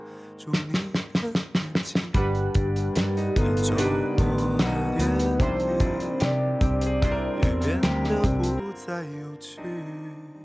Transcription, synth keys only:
2.14 G3 D4 B4 F#5
3.77 G3 D4 B4 F#5
5.40 G3 D4 E4 C5
7.02 G3 D4 E4 C5

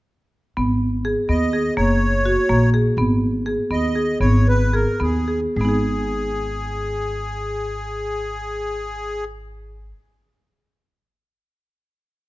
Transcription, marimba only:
0.57 B3
1.05 G#4
1.29 B3
1.53 G#4
1.77 A#3
2.26 F#4
2.49 A#3
2.74 G#4
2.98 B3
3.46 G#4
3.71 B3
3.95 G#4
4.21 B3
4.73 G#4
5.00 B3
5.28 G#4
5.57 G#3
5.61 B3
5.65 D#4 G#4

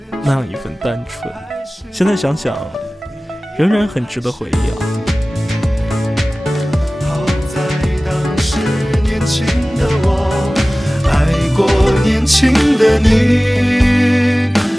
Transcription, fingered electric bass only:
4.53 A1
4.80 A2
5.08 A1
5.36 A2
5.49 A2
5.63 A1
5.77 A1
5.91 A2
6.18 A1
6.46 D3
7.01 D3
7.28 D2
7.56 D3
7.70 D3
7.83 D2
7.97 D2
8.11 D3
8.38 D2
8.66 C#3
9.21 C#3
9.48 C#2
9.76 C#3
9.90 C#3
10.04 C#2
10.17 C#2
10.31 C#3
10.58 C#2
10.86 C#3
11.14 B1
11.41 B2
11.68 B1
11.96 B2

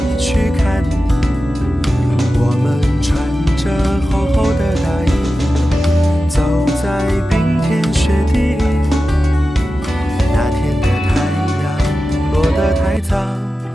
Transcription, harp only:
Already playing: B3 C#4 E4
0.26 D4
0.58 E4
0.90 D4
1.23 E4
1.87 D4
2.19 B3
2.51 D4
2.83 E4
3.15 D4
3.47 E4
4.11 C#4
4.43 B3
4.75 D4
5.07 E4
5.39 D4
5.71 D4
6.35 E4
6.67 F#4
6.99 F#4
7.31 E4
7.63 D4
7.95 D3
8.59 E4
8.92 F#4
9.23 F#4
9.56 E4
9.88 D4
10.20 D4
10.83 E4
11.16 F#4
11.47 F#4
11.79 E4
12.11 D4
12.44 C#4

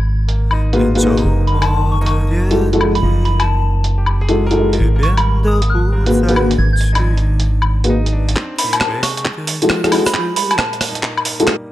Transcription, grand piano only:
0.73 A#3 F#4 G#4 B4
0.95 A#3 F#4 G#4 B4
1.03 A#3 B4
2.51 G#3 E4 F#4 A4
2.73 G#3 E4 F#4 A4
2.81 G#3 E4 F#4 A4
4.29 G#3 E4 F#4 A4
4.51 G#3 E4 F#4 A4
4.59 G#3 E4 F#4 A4
6.06 A#3 F#4 G#4 B4
6.29 A#3 F#4 G#4 B4
6.36 A#3 F#4 G#4 B4
7.84 A#3 F#4 G#4 B4
9.62 G#3 E4 F#4 A4
9.84 G#3 E4 F#4 A4
9.92 G#3 E4 F#4 A4
11.40 G#3 E4 F#4 A4

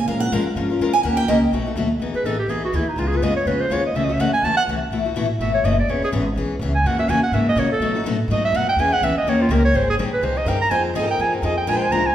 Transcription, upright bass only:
0.07 A#2
0.32 G#2
0.45 muted upright bass stroke
0.55 G2
0.79 F2
1.04 D#2
1.28 C#2
1.52 B1
1.76 D#2
2.00 E2
2.13 muted upright bass stroke
2.24 A1
2.48 B1
2.72 D#2
2.86 muted upright bass stroke
2.96 C#2
3.21 F#2
3.45 F2
3.70 D#2
3.94 C#2
4.18 F#2
4.42 E2
4.66 C2
4.91 B1
5.15 A1
5.39 G#1
5.64 F#1
6.12 G#1
6.36 B1
6.59 C#2
6.84 F#2
7.08 E2
7.31 G#2
7.56 A#2
7.80 B2
8.04 A2
8.28 G#2
8.52 F#2
8.76 E2
9.00 B1
9.14 muted upright bass stroke
9.24 D#2
9.49 C#2
9.73 G#1
9.98 A#1
10.21 C2
10.46 G2
10.69 F2
10.94 G#2
11.18 G2
11.42 F2
11.67 A#1
11.91 C2

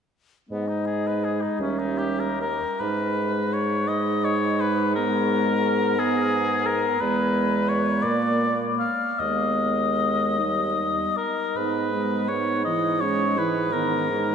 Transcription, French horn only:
0.50 G#3
1.60 G3
2.81 G#3
3.90 G#3
4.97 G#3
5.99 B3
7.01 B3
8.04 A#3
9.21 G#3
10.41 G3
11.57 B3
11.94 G#3
12.29 B3
12.66 E3
13.03 G#3
13.38 E3
13.74 D#3
14.11 G#3

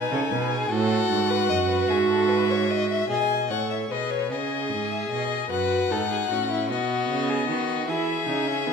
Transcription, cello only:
0.11 C#3
0.31 B2
0.70 A2
1.09 G#2
1.48 F#2
1.88 G#2
3.09 B2
3.49 A2
3.90 B2
4.30 C#3
4.70 G#2
5.10 B2
5.50 F#2
5.90 G#2
6.30 A2
6.70 B2
7.09 C#3
7.48 D#3
7.87 E3
8.27 C#3
8.66 D#3

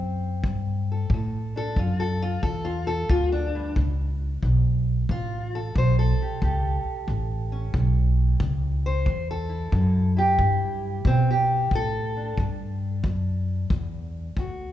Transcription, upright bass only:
Already playing: F#2
0.43 G2
1.10 A2
1.76 F#2
2.43 E2
3.09 D2
3.76 C#2
4.43 B1
5.09 A1
5.75 B1
6.19 muted upright bass stroke
6.42 C#2
6.85 muted upright bass stroke
7.07 A1
7.74 B1
8.40 C#2
9.06 E2
9.72 F#2
10.38 G2
11.05 B2
11.71 A2
12.38 G2
13.03 F#2
13.70 E2
14.36 D2

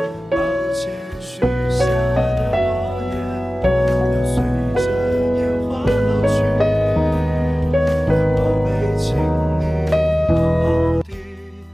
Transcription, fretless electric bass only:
1.43 B1
2.53 F#1
3.64 B1
4.75 F#1
5.86 G#1
6.96 D#2
8.07 G#1
9.17 D#2
10.28 E1

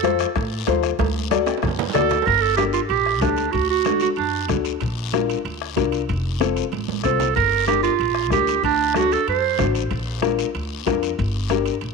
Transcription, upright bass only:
Already playing: F2
0.36 A2
0.67 D#2
0.99 D2
1.63 F#2
1.95 D2
2.27 G1
2.90 A#1
3.22 D2
3.54 D2
4.17 F#2
4.50 D2
4.81 A#1
5.45 D2
5.77 C2
6.09 F1
6.72 A1
7.04 C2
7.36 G1
8.00 A#1
8.31 D2
8.63 D2
9.27 F#2
9.59 A1
9.91 A#1
10.55 D2
10.87 F2
11.19 G1
11.82 A#1

